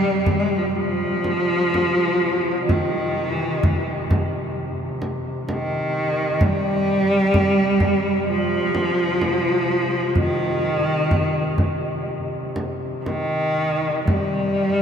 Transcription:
Already playing: duduk C3, cello G3
0.26 frame drum
0.39 cello G#3
0.49 cello G3
0.57 cello F3
0.65 cello G3
0.75 cello F3
1.24 frame drum
1.74 frame drum
2.68 cello D#3, frame drum
3.33 cello E3
3.51 cello D#3
3.63 frame drum
3.70 cello E3
3.88 cello D#3
4.11 frame drum
5.02 frame drum
5.49 cello D#3, frame drum
6.41 cello G3, frame drum
7.34 frame drum
7.80 frame drum
8.28 cello F3
8.75 frame drum
9.21 frame drum
10.15 cello D#3, frame drum
11.11 frame drum
11.58 frame drum
12.56 frame drum
13.05 cello D#3, frame drum
14.06 duduk C3, cello G3, frame drum

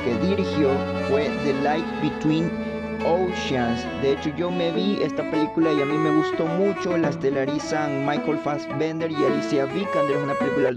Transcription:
0.10 cello F#2, viola C#4, violin A4
0.53 violin C#5
0.67 violin F#5
0.98 violin D5
1.11 violin E5
1.24 cello D2, viola B3, violin D5
1.54 violin C#5
1.68 violin B4
1.83 violin G#4
2.12 violin A4
2.27 violin B4
2.40 cello E2, viola A3, violin D5
3.00 violin A4 C#5
3.29 violin G#4
3.58 viola B3, violin F#4
3.88 violin E4
4.17 violin G#4
4.46 cello C#4, violin F#4
4.61 cello D4
4.75 viola A3, cello C#4
5.19 cello E4
5.33 cello A4, violin C#5 E5
5.62 cello F#4
5.77 cello G#4
5.90 viola D3, cello F#4
6.33 cello E4
6.46 cello D4, violin D5 F#5
6.61 cello E4
6.76 cello F#4
6.90 cello E4
7.03 viola E3, cello D4
7.32 cello C#4
7.47 cello D4
7.59 cello E4, violin D5 G#5
8.17 viola B3
8.70 violin D5 G#5
9.00 cello E4
9.14 cello F#4
9.28 viola A3, cello E4
9.70 cello G#4
9.84 cello C#5, violin C#5 A5
10.12 cello B4
10.26 cello C#5
10.40 viola B3, cello B4

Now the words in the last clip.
que dirigió fue The Light Between Oceans. De hecho, yo me vi esta película y a mí me gustó mucho. La estelarizan Michael Fassbender y Alicia Vikander. Es una película del